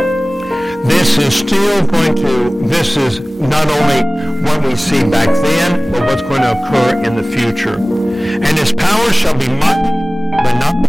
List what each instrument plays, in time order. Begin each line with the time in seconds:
Already playing: tine electric piano F#3 A#3 C#4 D#4 A#4, upright piano C5
0.51 upright piano A#4
0.87 tine electric piano G#3 A#3 C#4
0.92 tine electric piano F4 A#4
1.92 tine electric piano G3 A#3
1.99 tine electric piano D4 F4
2.06 tine electric piano A#4
3.78 tine electric piano F3 A3 C4, upright piano F5
3.83 tine electric piano D4 A4
4.86 tine electric piano F#3 A#3
4.93 tine electric piano C#4 D#4
5.00 tine electric piano A#4
5.27 upright piano C#5
6.01 upright piano D#5
6.37 upright piano F#5
6.70 tine electric piano G#3 A#3 C#4
6.74 tine electric piano F4 A#4, upright piano F5
7.77 tine electric piano G3 A#3
7.84 tine electric piano D4 F4
7.91 tine electric piano A#4
9.62 tine electric piano F3 A3 C4, upright piano G5
9.67 tine electric piano D4 A4
10.33 upright piano G5
10.39 upright piano G#5
10.71 tine electric piano F3 A#3
10.77 tine electric piano F#3 C#4 D#4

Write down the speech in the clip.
This is still going to, this is not only what we see back then, but what's going to occur in the future. And his power shall be mighty, but not by